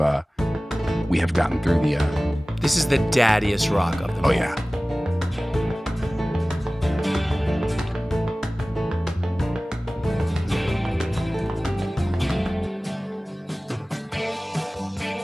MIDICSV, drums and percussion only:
0, 0, Header, 1, 3, 480
1, 0, Start_track
1, 0, Tempo, 321888
1, 579, Time_signature, 4, 2, 24, 8
1, 18904, End_track
2, 0, Start_track
2, 0, Title_t, "Cajon"
2, 576, Note_on_c, 9, 36, 89
2, 725, Note_off_c, 9, 36, 0
2, 821, Note_on_c, 9, 38, 28
2, 970, Note_off_c, 9, 38, 0
2, 1057, Note_on_c, 9, 38, 90
2, 1206, Note_off_c, 9, 38, 0
2, 1295, Note_on_c, 9, 36, 72
2, 1295, Note_on_c, 9, 38, 28
2, 1444, Note_off_c, 9, 36, 0
2, 1444, Note_off_c, 9, 38, 0
2, 1775, Note_on_c, 9, 38, 27
2, 1924, Note_off_c, 9, 38, 0
2, 2010, Note_on_c, 9, 38, 88
2, 2160, Note_off_c, 9, 38, 0
2, 2493, Note_on_c, 9, 36, 89
2, 2642, Note_off_c, 9, 36, 0
2, 2980, Note_on_c, 9, 38, 94
2, 3130, Note_off_c, 9, 38, 0
2, 3220, Note_on_c, 9, 36, 73
2, 3220, Note_on_c, 9, 38, 30
2, 3369, Note_off_c, 9, 36, 0
2, 3369, Note_off_c, 9, 38, 0
2, 3933, Note_on_c, 9, 38, 84
2, 4083, Note_off_c, 9, 38, 0
2, 4414, Note_on_c, 9, 36, 88
2, 4563, Note_off_c, 9, 36, 0
2, 4658, Note_on_c, 9, 38, 28
2, 4807, Note_off_c, 9, 38, 0
2, 4898, Note_on_c, 9, 38, 94
2, 5047, Note_off_c, 9, 38, 0
2, 5138, Note_on_c, 9, 36, 77
2, 5138, Note_on_c, 9, 38, 29
2, 5287, Note_off_c, 9, 36, 0
2, 5287, Note_off_c, 9, 38, 0
2, 5856, Note_on_c, 9, 36, 57
2, 5856, Note_on_c, 9, 38, 92
2, 6006, Note_off_c, 9, 36, 0
2, 6006, Note_off_c, 9, 38, 0
2, 6333, Note_on_c, 9, 36, 93
2, 6482, Note_off_c, 9, 36, 0
2, 6575, Note_on_c, 9, 38, 29
2, 6724, Note_off_c, 9, 38, 0
2, 6814, Note_on_c, 9, 38, 95
2, 6963, Note_off_c, 9, 38, 0
2, 7051, Note_on_c, 9, 36, 71
2, 7051, Note_on_c, 9, 38, 31
2, 7200, Note_off_c, 9, 36, 0
2, 7200, Note_off_c, 9, 38, 0
2, 7776, Note_on_c, 9, 38, 87
2, 7925, Note_off_c, 9, 38, 0
2, 8257, Note_on_c, 9, 36, 91
2, 8407, Note_off_c, 9, 36, 0
2, 8497, Note_on_c, 9, 38, 29
2, 8646, Note_off_c, 9, 38, 0
2, 8740, Note_on_c, 9, 38, 89
2, 8889, Note_off_c, 9, 38, 0
2, 8980, Note_on_c, 9, 36, 75
2, 9129, Note_off_c, 9, 36, 0
2, 9699, Note_on_c, 9, 38, 90
2, 9848, Note_off_c, 9, 38, 0
2, 10176, Note_on_c, 9, 36, 93
2, 10325, Note_off_c, 9, 36, 0
2, 10419, Note_on_c, 9, 38, 31
2, 10568, Note_off_c, 9, 38, 0
2, 10656, Note_on_c, 9, 38, 90
2, 10805, Note_off_c, 9, 38, 0
2, 10890, Note_on_c, 9, 36, 72
2, 11040, Note_off_c, 9, 36, 0
2, 11611, Note_on_c, 9, 36, 57
2, 11611, Note_on_c, 9, 38, 88
2, 11760, Note_off_c, 9, 36, 0
2, 11760, Note_off_c, 9, 38, 0
2, 12091, Note_on_c, 9, 36, 94
2, 12240, Note_off_c, 9, 36, 0
2, 12330, Note_on_c, 9, 38, 31
2, 12479, Note_off_c, 9, 38, 0
2, 12568, Note_on_c, 9, 38, 95
2, 12717, Note_off_c, 9, 38, 0
2, 12809, Note_on_c, 9, 36, 74
2, 12959, Note_off_c, 9, 36, 0
2, 13522, Note_on_c, 9, 38, 90
2, 13671, Note_off_c, 9, 38, 0
2, 14009, Note_on_c, 9, 36, 95
2, 14158, Note_off_c, 9, 36, 0
2, 14490, Note_on_c, 9, 38, 60
2, 14639, Note_off_c, 9, 38, 0
2, 14726, Note_on_c, 9, 38, 67
2, 14875, Note_off_c, 9, 38, 0
2, 14963, Note_on_c, 9, 36, 78
2, 15113, Note_off_c, 9, 36, 0
2, 15206, Note_on_c, 9, 36, 74
2, 15355, Note_off_c, 9, 36, 0
2, 15446, Note_on_c, 9, 36, 71
2, 15595, Note_off_c, 9, 36, 0
2, 15683, Note_on_c, 9, 36, 69
2, 15833, Note_off_c, 9, 36, 0
2, 15921, Note_on_c, 9, 36, 86
2, 16070, Note_off_c, 9, 36, 0
2, 16404, Note_on_c, 9, 38, 92
2, 16553, Note_off_c, 9, 38, 0
2, 16648, Note_on_c, 9, 36, 74
2, 16797, Note_off_c, 9, 36, 0
2, 17128, Note_on_c, 9, 38, 26
2, 17277, Note_off_c, 9, 38, 0
2, 17368, Note_on_c, 9, 36, 52
2, 17368, Note_on_c, 9, 38, 88
2, 17517, Note_off_c, 9, 36, 0
2, 17517, Note_off_c, 9, 38, 0
2, 17850, Note_on_c, 9, 36, 84
2, 18000, Note_off_c, 9, 36, 0
2, 18092, Note_on_c, 9, 38, 28
2, 18241, Note_off_c, 9, 38, 0
2, 18332, Note_on_c, 9, 38, 85
2, 18481, Note_off_c, 9, 38, 0
2, 18574, Note_on_c, 9, 36, 72
2, 18574, Note_on_c, 9, 38, 27
2, 18724, Note_off_c, 9, 36, 0
2, 18724, Note_off_c, 9, 38, 0
2, 18904, End_track
3, 0, Start_track
3, 0, Title_t, "Drums"
3, 1067, Note_on_c, 9, 39, 79
3, 1216, Note_off_c, 9, 39, 0
3, 2021, Note_on_c, 9, 39, 75
3, 2170, Note_off_c, 9, 39, 0
3, 2983, Note_on_c, 9, 39, 81
3, 3132, Note_off_c, 9, 39, 0
3, 3944, Note_on_c, 9, 39, 77
3, 4093, Note_off_c, 9, 39, 0
3, 4187, Note_on_c, 9, 39, 45
3, 4336, Note_off_c, 9, 39, 0
3, 4906, Note_on_c, 9, 39, 79
3, 5055, Note_off_c, 9, 39, 0
3, 5856, Note_on_c, 9, 39, 77
3, 6005, Note_off_c, 9, 39, 0
3, 6098, Note_on_c, 9, 39, 44
3, 6247, Note_off_c, 9, 39, 0
3, 6820, Note_on_c, 9, 39, 78
3, 6970, Note_off_c, 9, 39, 0
3, 7784, Note_on_c, 9, 39, 76
3, 7933, Note_off_c, 9, 39, 0
3, 8749, Note_on_c, 9, 39, 77
3, 8898, Note_off_c, 9, 39, 0
3, 8990, Note_on_c, 9, 39, 43
3, 9139, Note_off_c, 9, 39, 0
3, 9702, Note_on_c, 9, 39, 77
3, 9851, Note_off_c, 9, 39, 0
3, 10660, Note_on_c, 9, 39, 79
3, 10809, Note_off_c, 9, 39, 0
3, 11622, Note_on_c, 9, 39, 73
3, 11771, Note_off_c, 9, 39, 0
3, 11859, Note_on_c, 9, 39, 43
3, 12008, Note_off_c, 9, 39, 0
3, 12574, Note_on_c, 9, 39, 82
3, 12723, Note_off_c, 9, 39, 0
3, 13532, Note_on_c, 9, 39, 77
3, 13681, Note_off_c, 9, 39, 0
3, 14489, Note_on_c, 9, 39, 77
3, 14638, Note_off_c, 9, 39, 0
3, 15453, Note_on_c, 9, 39, 75
3, 15603, Note_off_c, 9, 39, 0
3, 15704, Note_on_c, 9, 39, 47
3, 15853, Note_off_c, 9, 39, 0
3, 16418, Note_on_c, 9, 39, 73
3, 16567, Note_off_c, 9, 39, 0
3, 17381, Note_on_c, 9, 39, 70
3, 17530, Note_off_c, 9, 39, 0
3, 18349, Note_on_c, 9, 39, 74
3, 18498, Note_off_c, 9, 39, 0
3, 18583, Note_on_c, 9, 39, 43
3, 18732, Note_off_c, 9, 39, 0
3, 18904, End_track
0, 0, End_of_file